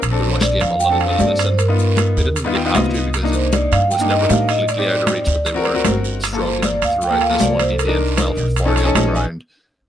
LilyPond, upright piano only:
\new Staff \with { instrumentName = "Upright piano" } { \time 4/4 \key bes \major \tempo 4 = 155 << { r1 | r2 r8 g''8 dis''4 | r1 | r1 |
r1 | r2 r8 cis''8 dis''8 aes''8 | } \\ { r16 <c' d' a'>4. r8 <c' d' a'>16 r16 <c' d' a'>4 r16 | r16 <b dis' f'>4. r8 <b dis' f'>16 r16 <b dis' f'>4 r16 | r16 <bes d' ees'>4. r8 <bes d' ees'>16 r16 <d' ees' bes'>4 r16 | r16 <c' ees' g'>4. r8 <c' fis' bes'>16 r16 <c' fis' bes'>4 r16 |
r16 <bes f' a'>4. r8 <bes f' a'>16 r16 <bes f' a'>4 r16 | r16 <d' ees' bes'>4. r8 <cis' dis' a'>16 r16 <cis' dis' a'>4 r16 | } >> }